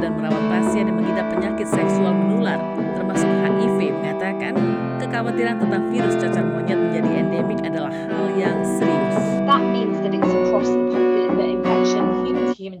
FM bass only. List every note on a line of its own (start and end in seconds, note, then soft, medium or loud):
0.00 0.62 D2 medium
0.67 1.33 D2 medium
1.37 1.69 D2 medium
1.73 2.75 G1 loud
2.78 3.45 G1 medium
3.49 4.52 G1 loud
4.56 5.58 F1 loud
5.62 6.29 F1 medium
6.33 7.00 F1 medium
7.04 7.36 G1 medium
7.39 8.41 G1 loud
8.45 9.12 G1 loud
9.16 10.19 G1 loud
10.22 11.25 B1 loud
11.29 11.96 B1 medium
12.00 12.55 B1 loud